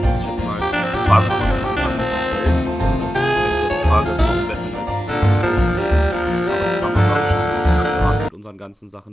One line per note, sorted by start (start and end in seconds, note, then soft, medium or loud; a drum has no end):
0.02 0.17 A#1 loud
0.02 0.24 A#2 medium
0.02 0.24 F3 loud
0.02 0.24 A#3 medium
0.02 0.24 D4 loud
0.02 0.23 F4 loud
0.02 0.15 D5 loud
0.02 0.15 F5 loud
0.02 0.16 G5 loud
0.23 0.37 A#3 soft
0.23 0.38 D4 medium
0.23 0.38 F4 medium
0.23 0.32 D5 medium
0.23 0.32 F5 medium
0.23 0.32 A#5 loud
0.23 muted upright bass stroke medium
0.37 0.52 F2 loud
0.37 0.59 A#2 medium
0.37 0.59 F3 medium
0.37 0.59 A#3 loud
0.37 0.58 D4 medium
0.37 0.57 F4 medium
0.37 0.50 D5 medium
0.37 0.50 F5 medium
0.37 0.51 A#5 loud
0.58 0.68 D#2 medium
0.58 0.72 A#3 soft
0.58 0.73 D4 medium
0.58 0.72 F4 medium
0.58 0.72 G4 loud
0.58 0.67 D5 medium
0.58 0.67 F5 medium
0.58 0.67 A#5 medium
0.72 0.87 G2 medium
0.72 0.93 F3 medium
0.72 0.94 A#3 medium
0.72 0.85 D4 loud
0.72 0.93 D4 medium
0.72 0.92 F4 medium
0.72 0.85 D5 medium
0.72 0.85 F5 medium
0.72 0.85 A#5 loud
0.83 0.96 C4 loud
0.93 1.03 A#2 medium
0.93 1.07 A#3 soft
0.93 1.07 D4 medium
0.93 1.07 F4 medium
0.93 1.08 G4 loud
0.93 1.01 D5 medium
0.93 1.02 F5 medium
0.93 1.02 A#5 medium
1.06 1.21 G2 loud
1.06 1.28 A#2 medium
1.06 1.28 F3 medium
1.06 1.28 A#3 medium
1.06 1.19 D4 medium
1.06 1.28 D4 loud
1.06 1.26 F4 medium
1.06 1.19 D5 medium
1.06 1.19 F5 medium
1.06 1.20 A#5 medium
1.17 1.29 C4 loud
1.27 1.42 A#3 soft
1.27 1.42 D4 soft
1.27 1.41 F4 medium
1.27 1.42 G4 loud
1.27 1.36 D5 medium
1.27 1.36 F5 medium
1.27 1.36 A#5 medium
1.27 muted upright bass stroke medium
1.41 1.56 F1 loud
1.41 1.62 F2 medium
1.41 1.62 C3 medium
1.41 1.63 D#3 medium
1.41 1.63 A3 medium
1.41 1.53 D4 loud
1.41 1.62 D#4 medium
1.41 1.61 F4 loud
1.41 1.54 C5 medium
1.41 1.54 F5 medium
1.41 1.55 A5 loud
1.51 1.66 C4 medium
1.62 1.75 D#3 soft
1.62 1.76 A3 soft
1.62 1.76 D#4 medium
1.62 1.76 F4 medium
1.62 1.76 G4 loud
1.62 1.71 C5 medium
1.62 1.71 F5 medium
1.62 1.71 A5 medium
1.62 muted upright bass stroke medium
1.76 1.91 C2 loud
1.76 1.97 F2 medium
1.76 1.97 C3 medium
1.76 1.97 D#3 medium
1.76 1.97 A3 medium
1.76 1.88 D4 loud
1.76 1.96 D#4 medium
1.76 1.95 F4 medium
1.76 1.89 C5 medium
1.76 1.89 F5 medium
1.76 1.89 A5 medium
1.86 1.98 C4 medium
1.96 2.06 A#1 medium
1.96 2.09 D#3 soft
1.96 2.10 A3 soft
1.96 2.66 C4 loud
1.96 2.11 D#4 soft
1.96 2.11 F4 medium
1.96 2.05 C5 medium
1.96 2.06 F5 medium
1.96 2.06 A5 medium
2.10 2.25 D2 loud
2.10 2.31 D#3 medium
2.10 2.32 A3 medium
2.10 2.31 D#4 medium
2.10 2.30 F4 medium
2.10 2.23 C5 loud
2.10 2.24 F5 medium
2.10 2.24 A5 loud
2.31 2.41 F2 loud
2.31 2.45 D#3 soft
2.31 2.45 A3 medium
2.31 2.45 D#4 medium
2.31 2.45 F4 medium
2.31 2.40 C5 medium
2.31 2.40 F5 medium
2.31 2.40 A5 medium
2.45 2.60 D#2 loud
2.45 2.66 F2 medium
2.45 2.66 C3 loud
2.45 2.66 D#3 medium
2.45 2.66 A3 loud
2.45 2.65 D#4 loud
2.45 2.64 F4 loud
2.45 2.58 C5 medium
2.45 2.58 F5 medium
2.45 2.58 A5 loud
2.65 2.79 D#3 medium
2.65 2.79 A3 medium
2.65 2.80 D#4 medium
2.65 2.80 F4 medium
2.65 2.74 C5 medium
2.65 2.74 F5 medium
2.65 2.75 A5 loud
2.65 muted upright bass stroke medium
2.79 2.95 F1 loud
2.79 3.01 F2 medium
2.79 3.01 C3 medium
2.79 3.01 D#3 medium
2.79 3.01 A3 loud
2.79 3.00 D#4 loud
2.79 2.99 F4 loud
2.79 2.92 C5 loud
2.79 2.92 F5 loud
2.79 2.93 A5 loud
3.00 3.14 D#3 medium
3.00 3.14 A3 medium
3.00 3.14 D#4 medium
3.00 3.14 F4 medium
3.00 3.09 C5 medium
3.00 3.09 F5 medium
3.00 3.10 A5 medium
3.00 muted upright bass stroke medium
3.14 3.29 C2 medium
3.14 3.35 F2 medium
3.14 3.35 C3 medium
3.14 3.35 D#3 medium
3.14 3.36 A3 medium
3.14 3.35 D#4 medium
3.14 3.33 F4 medium
3.14 3.69 G#4 loud
3.14 3.27 C5 medium
3.14 3.27 F5 medium
3.35 3.45 A#1 loud
3.35 3.47 D#3 soft
3.35 3.48 A3 soft
3.35 3.49 D#4 medium
3.35 3.49 F4 medium
3.35 3.44 C5 medium
3.35 3.44 F5 medium
3.35 3.44 A5 medium
3.48 3.64 D2 medium
3.48 3.69 D#3 medium
3.48 3.70 A3 medium
3.48 3.69 D#4 medium
3.48 3.68 F4 medium
3.48 3.62 C5 medium
3.48 3.62 F5 medium
3.48 3.62 A5 loud
3.69 3.80 F2 loud
3.69 3.83 D#3 soft
3.69 3.83 A3 medium
3.69 3.84 D#4 medium
3.69 3.83 F4 medium
3.69 3.78 C5 medium
3.69 3.85 C#5 medium
3.69 3.79 F5 medium
3.69 3.79 A5 medium
3.83 3.98 D#2 medium
3.83 4.04 F2 medium
3.83 4.05 C3 medium
3.83 4.05 D#3 medium
3.83 4.05 A3 medium
3.83 4.04 D#4 loud
3.83 4.02 F4 loud
3.83 4.04 G#4 loud
3.83 3.96 C5 medium
3.83 3.96 F5 medium
3.83 3.97 A5 medium
4.04 4.18 D#3 soft
4.04 4.18 A3 medium
4.04 4.18 D#4 soft
4.04 4.18 F4 medium
4.04 4.13 C5 medium
4.04 4.13 F5 medium
4.04 4.14 A5 medium
4.04 muted upright bass stroke medium
4.17 4.33 A#1 loud
4.17 4.39 A#2 medium
4.17 4.39 F3 medium
4.17 4.39 A#3 medium
4.17 4.39 D4 loud
4.17 4.52 F4 loud
4.17 4.37 F4 loud
4.17 4.31 D5 loud
4.17 4.31 F5 medium
4.17 4.31 A#5 loud
4.38 4.52 A#3 soft
4.38 4.53 D4 medium
4.38 4.53 F4 medium
4.38 4.47 D5 medium
4.38 4.48 F5 medium
4.38 4.48 A#5 medium
4.38 muted upright bass stroke medium
4.52 4.67 F2 loud
4.52 4.73 A#2 medium
4.52 4.74 F3 medium
4.52 4.74 A#3 medium
4.52 4.73 D4 medium
4.52 4.71 F4 medium
4.52 4.66 D5 medium
4.52 4.66 F5 medium
4.52 4.66 A#5 medium
4.73 4.83 D#2 medium
4.73 4.87 A#3 medium
4.73 4.88 D4 medium
4.73 4.87 F4 medium
4.73 4.82 D5 loud
4.73 4.82 F5 medium
4.73 4.83 A#5 loud
4.87 5.02 G2 medium
4.87 5.08 F3 medium
4.87 5.09 A#3 medium
4.87 5.08 D4 medium
4.87 5.06 F4 medium
4.87 5.00 D5 loud
4.87 5.00 F5 loud
4.87 5.00 A#5 loud
5.08 5.18 A#2 loud
5.08 5.40 D3 loud
5.08 5.21 A#3 medium
5.08 5.21 D4 medium
5.08 5.22 F4 medium
5.08 5.17 D5 medium
5.08 5.17 F5 medium
5.08 5.17 A#5 medium
5.21 5.36 G2 loud
5.21 5.42 A#2 loud
5.21 5.43 F3 medium
5.21 5.43 A#3 loud
5.21 5.43 D4 loud
5.21 5.41 F4 loud
5.21 5.34 D5 medium
5.21 5.35 F5 medium
5.21 5.35 C6 loud
5.42 5.79 F3 loud
5.42 5.56 A#3 medium
5.42 5.57 D4 medium
5.42 5.57 F4 medium
5.42 5.51 D5 medium
5.42 5.51 F5 medium
5.42 5.52 A#5 loud
5.42 muted upright bass stroke medium
5.56 5.69 A#1 loud
5.56 5.77 A#2 medium
5.56 5.78 F3 medium
5.56 5.78 A#3 medium
5.56 5.77 D4 medium
5.56 5.76 F4 loud
5.56 5.69 D5 medium
5.56 5.69 F5 medium
5.56 5.70 A#5 loud
5.77 6.13 G3 loud
5.77 5.91 A#3 soft
5.77 5.92 D4 soft
5.77 5.91 F4 medium
5.77 5.86 D5 medium
5.77 5.86 F5 medium
5.77 5.86 A#5 medium
5.77 muted upright bass stroke medium
5.91 6.03 D2 medium
5.91 6.12 F3 medium
5.91 6.12 A#3 medium
5.91 6.12 D4 medium
5.91 6.10 F4 medium
5.91 6.04 D5 medium
5.91 6.04 A#5 medium
6.12 6.49 F3 loud
6.12 6.25 A#3 soft
6.12 6.26 D4 soft
6.12 6.26 F4 medium
6.12 6.20 D5 medium
6.12 6.20 F5 medium
6.12 6.21 A#5 medium
6.12 muted upright bass stroke medium
6.25 6.38 F2 medium
6.25 6.47 A#2 medium
6.25 6.47 F3 medium
6.25 6.47 A#3 medium
6.25 6.47 D4 medium
6.25 6.45 F4 medium
6.25 6.38 D5 medium
6.25 6.38 F5 medium
6.25 6.39 A#5 medium
6.46 6.55 G2 medium
6.46 6.81 G3 loud
6.46 6.60 A#3 medium
6.46 6.61 D4 soft
6.46 6.60 F4 medium
6.46 6.55 D5 medium
6.46 6.55 F5 medium
6.46 6.55 A#5 medium
6.60 6.73 F2 medium
6.60 6.81 F3 medium
6.60 6.82 A#3 medium
6.60 6.82 D4 medium
6.60 6.80 F4 medium
6.60 6.73 D5 loud
6.60 6.73 F5 medium
6.60 6.73 A#5 loud
6.81 6.90 G#2 medium
6.81 6.97 F3 medium
6.81 6.95 A#3 soft
6.81 6.96 D4 soft
6.81 6.95 F4 medium
6.81 6.89 D5 medium
6.81 6.90 F5 medium
6.81 6.90 A#5 loud
6.95 7.08 G2 loud
6.95 7.16 A#2 medium
6.95 7.14 D3 loud
6.95 7.17 F3 medium
6.95 7.17 A#3 medium
6.95 7.16 D4 medium
6.95 7.14 F4 loud
6.95 7.07 D5 loud
6.95 7.08 F5 medium
6.95 7.08 A#5 loud
7.15 7.81 D3 loud
7.15 7.30 F4 medium
7.15 7.24 D5 medium
7.15 7.24 F5 medium
7.15 7.25 A#5 medium
7.15 muted upright bass stroke medium
7.29 7.42 F2 medium
7.29 7.50 F3 medium
7.29 7.51 A#3 medium
7.29 7.50 D4 medium
7.29 7.49 F4 medium
7.29 7.42 D5 medium
7.29 7.43 F5 medium
7.29 7.43 A#5 medium
7.50 7.64 A#3 soft
7.50 7.64 D4 soft
7.50 7.64 F4 medium
7.50 7.59 D5 medium
7.50 7.59 F5 medium
7.50 7.59 A#5 medium
7.50 muted upright bass stroke medium
7.64 7.77 D2 medium
7.64 7.85 A#2 loud
7.64 7.85 F3 loud
7.64 7.86 A#3 loud
7.64 7.85 D4 medium
7.64 7.83 F4 loud
7.64 7.77 D5 medium
7.64 7.77 F5 medium
7.64 7.77 A#5 medium
7.84 8.17 D3 loud
7.84 7.99 A#3 soft
7.84 7.99 D4 medium
7.84 7.99 F4 medium
7.84 7.94 D5 medium
7.84 7.94 F5 medium
7.84 7.94 A#5 medium
7.84 muted upright bass stroke medium
7.99 8.12 G#1 loud
7.99 8.20 F3 medium
7.99 8.20 A#3 medium
7.99 8.20 D4 medium
7.99 8.18 F4 medium
7.99 8.12 D5 loud
7.99 8.12 F5 medium
7.99 8.12 A#5 loud
8.19 8.29 D#3 medium
8.19 8.29 A#3 soft
8.19 8.29 D4 medium
8.19 8.29 F4 medium
8.19 8.28 D5 medium
8.19 8.28 F5 medium
8.19 8.29 A#5 loud